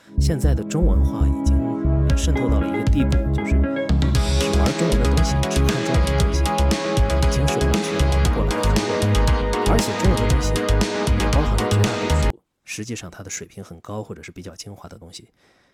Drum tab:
CC |----------------|----------------|x---------------|----------------|
HH |----------------|----------------|x-xxx-xxx-xxx-xx|x-xxx-xxx-xxx-xx|
SD |----------------|----------------|----o-------o---|----o-------o---|
T1 |----------------|--------------o-|----------------|----------------|
T2 |----------------|---------------o|----------------|----------------|
BD |----------------|o-----o-o-------|o-------o-----o-|o-----o-o-------|

CC |----------------|----------------|
HH |x-xxx-xxx-xxx-xx|x-xxx-xxx-xxx-xx|
SD |----o-------o---|----o-------o---|
T1 |----------------|----------------|
T2 |----------------|----------------|
BD |o-------o-----o-|o-----o-o-------|